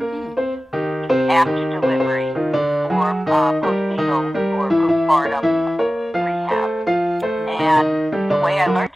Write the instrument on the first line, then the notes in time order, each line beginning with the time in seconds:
grand piano
0.00 A#3 A#4
0.37 C4 C5
0.73 D#3 D#4 G4
1.09 C3 C4 C5
1.45 D#3 D#4 G4
1.82 C3 C4 C5
2.00 C3 C4 C5
2.35 D#3 D#4 F4
2.54 D3 D4 D5
2.90 F#3 F#4 G#4
3.26 D#3 D#4 D#5
3.63 G3 G4 A#4
3.98 D#3 D#4 D#5
4.34 G3 G4 A#4
4.70 E3 E4 E5
4.88 E3 E4 E5
5.25 A#3 A#4 C#5
5.43 E3 E4 E5
5.79 A#3 A#4 C#5
6.14 F3 F4 F5
6.50 A3 A4 C5
6.87 F3 F4 F5
7.22 A3 A4 C5
7.59 D#3 D#4 D#5
7.76 D#3 D#4 D#5
8.12 G3 G4 A4
8.30 D3 D4 D5
8.66 F#3 F#4 A#4